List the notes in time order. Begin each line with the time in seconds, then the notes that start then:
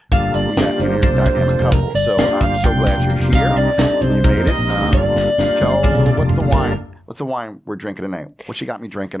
0.11 G1 G3 A#3 D4 F4 A4 F5, kick, closed hi-hat
0.34 G1 D5, closed hi-hat
0.57 G1 G3 A#3 D4 F4 G4, snare, closed hi-hat
0.69 muted fretless electric bass stroke
0.79 G1 C5, closed hi-hat
1.02 G3 A#3 D4 F4 A4, kick, closed hi-hat
1.14 C2
1.26 kick, closed hi-hat
1.37 F1
1.49 closed hi-hat
1.60 F1
1.72 A#4, kick, closed hi-hat
1.95 G1 D5, closed hi-hat
2.17 G1 G3 A#3 D4 F4 C5, snare, closed hi-hat
2.41 G1 F5, kick, closed hi-hat
2.64 G3 A#3 D4 F4 C5 G5, kick, closed hi-hat
2.74 C2
2.87 kick, snare, closed hi-hat
2.98 F1
3.10 closed hi-hat
3.20 F1
3.32 C2 G3 C4 D4 D#4 A#4 F5, kick, closed hi-hat
3.56 C2 D5, closed hi-hat
3.78 C2 G3 C4 D4 D#4 A4, snare, closed hi-hat
4.01 C2 C5, closed hi-hat
4.24 G3 A#3 C4 D#4 A#4, kick, closed hi-hat
4.36 F2
4.47 D#5, kick, closed hi-hat
4.59 A#1
4.70 closed hi-hat
4.82 D2
4.92 G1 G3 A#3 D4 F4 A4 D5, kick, closed hi-hat
5.15 G1, snare
5.38 G1 G3 A#3 D4 F4 C5, snare
5.50 muted fretless electric bass stroke
5.61 G1, high tom
5.83 G3 A#3 D4 F4 A4, kick, mid tom
5.95 C2, mid tom
6.06 D5, mid tom
6.17 F1, floor tom
6.29 F5, floor tom
6.40 F1, floor tom
6.51 G1 G3 A#3 D4 F4 A4 A#4, kick, floor tom, splash